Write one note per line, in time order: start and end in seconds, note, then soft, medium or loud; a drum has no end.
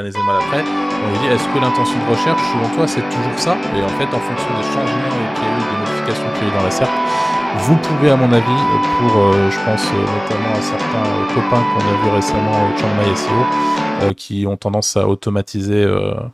0.15 0.42 B4 medium
0.40 0.57 G1 medium
0.40 1.41 G2 medium
0.40 0.90 D3 medium
0.40 0.69 G3 medium
0.40 1.18 G4 medium
0.40 0.79 D5 loud
0.40 kick medium
0.40 open hi-hat medium
0.45 0.68 B3 medium
0.45 0.66 D4 medium
0.66 0.83 G1 medium
0.66 0.92 G3 medium
0.66 0.93 B3 medium
0.66 0.94 D4 medium
0.66 open hi-hat soft
0.79 0.91 C#5 loud
0.89 1.07 G1 medium
0.89 1.41 D3 medium
0.89 1.18 G3 medium
0.89 1.14 B4 medium
0.89 1.42 C#5 medium
0.89 open hi-hat medium
0.94 1.17 B3 medium
0.94 1.15 D4 medium
1.15 1.32 G1 medium
1.15 1.43 B3 medium
1.15 1.44 D4 medium
1.15 1.40 A4 medium
1.15 open hi-hat soft
1.19 1.42 G3 medium
1.39 1.73 G1 medium
1.39 1.90 G2 medium
1.39 1.90 D3 medium
1.39 1.64 G4 medium
1.39 1.92 B4 medium
1.39 kick loud
1.39 open hi-hat medium
1.43 1.68 G3 medium
1.43 1.66 B3 loud
1.43 1.66 D4 medium
1.64 1.92 B3 medium
1.64 1.94 D4 medium
1.64 1.88 A4 medium
1.64 open hi-hat soft
1.69 1.91 G3 medium
1.88 2.06 G1 medium
1.88 2.40 D3 medium
1.88 2.16 G4 medium
1.88 2.39 B4 medium
1.88 open hi-hat medium
1.93 2.17 G3 medium
1.93 2.15 B3 medium
1.93 2.15 D4 medium
2.14 2.30 G2 medium
2.14 2.42 B3 medium
2.14 2.44 D4 medium
2.14 2.61 B4 medium
2.14 open hi-hat soft
2.18 2.41 G3 medium
2.38 2.55 G1 medium
2.38 2.89 G2 medium
2.38 2.88 G4 medium
2.38 kick medium
2.38 open hi-hat medium
2.42 2.89 D3 medium
2.42 2.66 G3 medium
2.42 2.65 B3 medium
2.42 2.65 D4 loud
2.64 2.81 G1 medium
2.64 2.90 G3 medium
2.64 2.91 B3 medium
2.64 2.92 D4 medium
2.64 open hi-hat soft
2.87 3.06 G1 medium
2.87 3.39 D3 medium
2.87 3.17 G3 medium
2.87 3.12 B4 medium
2.87 open hi-hat medium
2.92 3.16 B3 medium
2.92 3.15 D4 medium
3.12 3.30 B1 medium
3.12 3.42 D4 medium
3.12 3.37 A4 medium
3.12 open hi-hat soft
3.17 3.40 G3 medium
3.17 3.41 B3 medium
3.37 3.55 G2 medium
3.37 3.88 G2 medium
3.37 3.86 D3 medium
3.37 3.62 G4 medium
3.37 kick loud
3.37 open hi-hat medium
3.41 3.66 G3 medium
3.41 3.65 B3 medium
3.41 3.64 D4 medium
3.63 3.79 D2 medium
3.63 3.89 B3 medium
3.63 3.90 D4 medium
3.63 3.86 A4 medium
3.63 open hi-hat soft
3.67 3.88 G3 medium
3.87 4.04 D2 medium
3.87 4.36 D3 medium
3.87 4.15 G3 medium
3.87 4.13 B3 medium
3.87 4.36 B4 medium
3.87 open hi-hat medium
3.91 4.12 D4 medium
4.12 4.29 G2 medium
4.12 4.37 B3 medium
4.12 4.40 D4 medium
4.12 kick medium
4.12 open hi-hat soft
4.17 4.38 G3 medium
4.36 4.54 D2 medium
4.36 4.86 D3 medium
4.36 4.64 F#3 medium
4.36 4.63 A3 medium
4.36 4.85 A4 medium
4.36 5.07 C#5 loud
4.36 kick loud
4.36 open hi-hat medium
4.40 4.62 D4 loud
4.62 4.78 D2 medium
4.62 4.87 F#3 soft
4.62 4.88 A3 medium
4.62 4.90 D4 medium
4.62 open hi-hat soft
4.85 5.02 D2 medium
4.85 5.36 D3 medium
4.85 5.14 F#3 medium
4.85 5.10 C#5 medium
4.85 open hi-hat medium
4.90 5.13 A3 medium
4.90 5.11 D4 medium
5.10 5.28 D2 medium
5.10 5.39 D4 medium
5.10 5.35 B4 medium
5.10 open hi-hat soft
5.14 5.37 F#3 medium
5.14 5.38 A3 medium
5.35 5.69 D2 medium
5.35 5.86 D3 medium
5.35 5.64 F#3 medium
5.35 5.62 A3 medium
5.35 5.60 A4 medium
5.35 5.85 D5 loud
5.35 kick loud
5.35 open hi-hat medium
5.40 5.61 D4 loud
5.60 5.88 A3 medium
5.60 5.90 D4 medium
5.60 5.86 B4 medium
5.60 open hi-hat soft
5.65 5.87 F#3 medium
5.85 6.03 D2 medium
5.85 6.34 D3 medium
5.85 6.13 F#3 medium
5.85 6.35 C#5 medium
5.85 6.10 E5 medium
5.85 open hi-hat medium
5.89 6.12 A3 medium
5.89 6.12 D4 medium
6.10 6.27 D3 medium
6.10 6.35 A3 medium
6.10 6.39 D4 medium
6.10 6.33 D5 medium
6.10 open hi-hat soft
6.14 6.35 F#3 medium
6.34 6.51 E1 medium
6.34 6.83 E3 medium
6.34 6.63 G3 medium
6.34 7.12 G4 medium
6.34 6.58 D5 medium
6.34 kick loud
6.34 open hi-hat medium
6.38 6.62 B3 medium
6.38 6.59 E4 medium
6.59 6.76 E1 medium
6.59 6.87 B3 medium
6.59 6.87 E4 medium
6.59 6.85 C#5 medium
6.59 open hi-hat soft
6.64 6.86 G3 medium
6.83 7.00 E1 medium
6.83 7.33 E3 medium
6.83 7.12 G3 medium
6.83 7.11 B3 medium
6.83 7.54 B4 medium
6.83 7.09 B4 medium
6.83 open hi-hat medium
6.88 7.09 E4 medium
7.09 7.25 G1 medium
7.09 7.35 G3 medium
7.09 7.36 B3 medium
7.09 7.36 E4 medium
7.09 7.34 A4 medium
7.09 open hi-hat soft
7.33 7.50 E2 medium
7.33 7.82 E3 medium
7.33 7.62 G3 medium
7.33 7.60 B3 medium
7.33 7.61 G4 medium
7.33 kick loud
7.33 open hi-hat medium
7.37 7.58 E4 medium
7.58 7.74 B1 medium
7.58 7.85 B3 medium
7.58 7.85 E4 medium
7.58 7.83 A4 medium
7.58 open hi-hat soft
7.62 7.84 G3 medium
7.83 7.99 B1 medium
7.83 8.31 E3 medium
7.83 8.11 G3 medium
7.83 8.09 B3 medium
7.83 8.06 E4 medium
7.83 8.82 B4 medium
7.83 open hi-hat medium
8.07 8.24 E2 medium
8.07 8.33 G3 medium
8.07 8.34 B3 medium
8.07 8.31 E4 medium
8.07 kick medium
8.07 open hi-hat soft
8.32 8.49 G1 medium
8.32 9.32 G2 medium
8.32 8.81 D3 medium
8.32 8.60 G3 medium
8.32 8.59 B3 medium
8.32 8.57 D4 medium
8.32 9.09 G4 medium
8.32 9.35 B4 medium
8.32 kick medium
8.32 open hi-hat medium
8.57 8.74 G1 medium
8.57 8.83 G3 medium
8.57 8.84 B3 medium
8.57 8.85 D4 medium
8.57 open hi-hat soft
8.81 8.98 G1 medium
8.81 9.32 D3 medium
8.81 9.09 G3 medium
8.81 9.08 B3 medium
8.81 9.06 B4 medium
8.81 snare medium
8.81 open hi-hat medium
8.86 9.06 D4 medium
9.06 9.23 G1 medium
9.06 9.33 G3 medium
9.06 9.34 B3 medium
9.06 9.35 D4 medium
9.06 9.31 A4 medium
9.06 open hi-hat soft
9.32 9.65 G1 medium
9.32 9.82 G2 medium
9.32 9.81 D3 medium
9.32 9.60 G3 medium
9.32 9.59 B3 medium
9.32 9.58 D4 loud
9.32 9.57 G4 medium
9.32 9.70 F#5 loud
9.32 kick loud
9.32 open hi-hat medium
9.57 9.84 B3 medium
9.57 9.85 D4 medium
9.57 9.81 A4 medium
9.57 open hi-hat soft
9.61 9.82 G3 medium
9.71 9.82 F#5 medium
9.81 9.97 G1 medium
9.81 10.31 D3 medium
9.81 10.08 G3 medium
9.81 10.08 B3 medium
9.81 10.31 B4 medium
9.81 10.07 D5 medium
9.81 snare loud
9.81 open hi-hat medium
9.85 10.06 D4 medium
10.06 10.22 G2 medium
10.06 10.32 B3 medium
10.06 10.34 D4 medium
10.06 10.31 C#5 medium
10.06 open hi-hat soft
10.10 10.31 G3 medium
10.30 10.47 G1 medium
10.30 10.80 G2 medium
10.30 10.79 D3 medium
10.30 10.57 G3 medium
10.30 10.56 B3 medium
10.30 10.56 D4 medium
10.30 10.80 G4 medium
10.30 10.67 D5 loud
10.30 kick medium
10.30 open hi-hat medium
10.55 10.71 G1 medium
10.55 10.79 G3 medium
10.55 10.81 B3 medium
10.55 10.83 D4 medium
10.55 open hi-hat soft
10.67 10.80 C#5 medium
10.79 10.96 G1 medium
10.79 11.29 D3 medium
10.79 11.07 G3 medium
10.79 11.05 B3 medium
10.79 11.04 D4 medium
10.79 11.04 B4 medium
10.79 11.29 D5 medium
10.79 snare medium
10.79 open hi-hat medium
11.04 11.20 B1 medium
11.04 11.30 B3 medium
11.04 11.31 D4 medium
11.04 11.29 A4 medium
11.04 open hi-hat medium
11.08 11.30 G3 medium
11.29 11.79 G2 medium
11.29 11.46 G2 medium
11.29 11.77 D3 medium
11.29 11.56 G3 medium
11.29 11.55 B3 medium
11.29 11.53 D4 medium
11.29 11.54 G4 medium
11.29 12.06 B4 medium
11.29 kick loud
11.29 open hi-hat medium
11.54 11.71 D2 medium
11.54 11.78 G3 medium
11.54 11.80 B3 medium
11.54 11.81 D4 medium
11.54 11.79 A4 medium
11.54 open hi-hat soft
11.78 11.95 D2 medium
11.78 12.27 D3 medium
11.78 12.07 G3 medium
11.78 12.05 B3 medium
11.78 12.03 D4 medium
11.78 12.28 B4 medium
11.78 snare loud
11.78 open hi-hat medium
12.02 12.20 G2 medium
12.02 12.27 D4 medium
12.02 12.73 A4 medium
12.02 kick medium
12.02 open hi-hat soft
12.06 12.29 G3 medium
12.06 12.28 B3 medium
12.28 12.45 D2 medium
12.28 12.76 D3 medium
12.28 12.55 F#3 medium
12.28 12.54 A3 medium
12.28 13.05 A4 medium
12.28 kick loud
12.28 open hi-hat medium
12.32 12.52 D4 loud
12.53 12.70 D2 medium
12.53 12.77 F#3 medium
12.53 12.79 A3 medium
12.53 12.78 D4 medium
12.53 open hi-hat soft
12.76 12.95 D2 medium
12.76 13.25 D3 medium
12.76 13.03 F#3 medium
12.76 13.03 A3 medium
12.76 13.00 D4 medium
12.76 13.01 C#5 medium
12.76 snare loud
12.76 open hi-hat medium
13.01 13.18 D2 medium
13.01 13.27 F#3 medium
13.01 13.27 A3 medium
13.01 13.28 D4 medium
13.01 13.27 B4 medium
13.01 13.26 C#5 loud
13.01 open hi-hat soft
13.26 13.60 D2 medium
13.26 13.75 D3 medium
13.26 13.52 F#3 medium
13.26 13.51 A3 medium
13.26 13.49 D4 loud
13.26 13.52 A4 medium
13.26 13.78 B4 loud
13.26 kick loud
13.26 open hi-hat medium
13.50 13.76 F#3 medium
13.50 13.77 A3 medium
13.50 13.78 D4 medium
13.50 13.75 B4 medium
13.50 open hi-hat soft
13.74 13.94 D2 medium
13.74 14.10 D3 medium
13.74 14.03 F#3 medium
13.74 13.99 A4 medium
13.74 14.10 C#5 medium
13.74 snare loud
13.74 open hi-hat medium
13.78 14.01 A3 medium
13.78 13.99 D4 medium
13.99 14.10 D3 medium
13.99 14.10 A3 medium
13.99 14.10 D4 medium
13.99 14.10 G4 medium
13.99 open hi-hat soft
14.04 14.10 F#3 medium